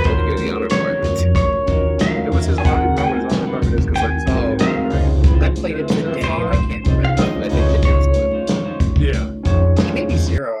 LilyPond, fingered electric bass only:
\new Staff \with { instrumentName = "Fingered electric bass" } { \clef bass \time 4/4 \key des \major \tempo 4 = 93 ees,8 r4 r16 f,16 r8 ees,8 r8 fes,8 | ees,8 r4 r16 ees,8. aes,8 r8 des,8~ | des,8 r4 r16 bes,,16 r8 c,8 r8 des,8 | des,8 r4 r16 des,16 r8 f,8 r8 fes,8 | }